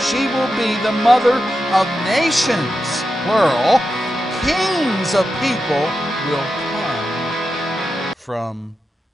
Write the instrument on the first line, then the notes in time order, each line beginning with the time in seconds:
overdriven electric guitar
0.01 C#3 G#3 C#4 F4
0.25 G#3 C#4 F4
0.51 C#3 G#3 C#4 F4
0.74 G#3 C#4 F4
0.98 C#3 G#3 C#4 F4
1.46 C#3 G#3 C#4 F4
1.72 G#3 C#4 F4
1.95 B2 D#3 F#3 B3 F#4
2.19 F#3 B3 F#4
2.43 D#3 F#3 B3 F#4
2.67 F#3 B3 F#4
2.92 B2 D#3 F#3 B3 F#4
3.41 D#3 F#3 B3 F#4
3.65 F#3 B3 F#4
3.88 B2 D#3 F#3 B3 F#4
4.14 F#3 B3 F#4
4.39 D#3 F#3 B3 F#4
4.63 F#3 B3 F#4
4.86 B2 D#3 F#3 B3 F#4
5.34 D#3 F#3 B3 F#4
5.58 F#3 B3 F#4
5.83 E3 G#3 B3 E4
6.09 G#3 B3 E4
6.33 E3 G#3 B3 E4
6.57 G#3 B3 E4
6.81 E3 G#3 B3 E4
7.29 E3 G#3 B3 E4
7.52 G#3 B3 E4
7.76 F#2 C#3 F#3 B3 C#4
8.01 F#3 B3 C#4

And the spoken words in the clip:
she will be the mother of nations, plural, Kings of people will come from